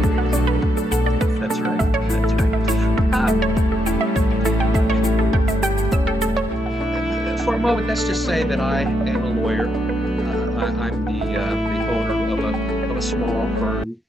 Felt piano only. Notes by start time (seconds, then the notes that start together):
Already playing: A3 D4 A4
0.03 A3
0.32 D4
0.62 A3
0.91 A4
1.21 A3
1.50 D4
1.80 A3
2.10 E4
2.39 A3
2.68 E4
2.98 A3
3.28 A4
3.57 A3
3.87 E4
4.16 A3
4.45 E4
4.74 A3
5.03 E4
5.33 A3
5.63 G4
5.92 C#4
6.22 A3
6.51 A3
6.80 D4
7.10 A3
7.39 D4
7.68 A3
7.98 A4
8.27 A3
8.57 D4
8.86 A3
9.15 D4
9.44 A3
9.74 D4
10.03 A3
10.33 A4
10.62 A3
10.92 D4
11.21 A3
11.51 E4
11.80 A3
12.10 E4
12.39 A3
12.68 A4
12.98 A3
13.27 E4
13.57 A3